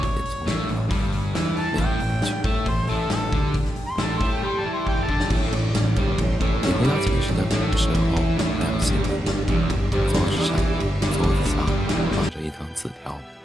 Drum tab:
CC |----------------|----------------|----------------|x---------------|
RD |----------------|----------------|----------------|--x-x-x-x-x-x-x-|
HH |o-o-o-o-o-o-o-o-|o-o-o-o-o-o-o-o-|o-o-o-o---------|----------------|
SD |----o-------o---|----o-------o---|-o--o----------o|----o-------o---|
T2 |----------------|----------------|-------------o--|----------------|
BD |o-------o-------|o-----o-o-----o-|o-----o-----o-o-|o-----o-o-o-----|

CC |----------------|----------------|----------------|
RD |x-x-x-x-x-x-x-x-|x-x-x-x-x-x-x-x-|x-x-x-x-x-x-x---|
HH |----------------|----------------|----------------|
SD |----o-------o---|----o-------o--o|----o-------o-oo|
T2 |----------------|----------------|----------------|
BD |o-----o-o-o-----|o-----o-o-o-----|o-----o-o-o-----|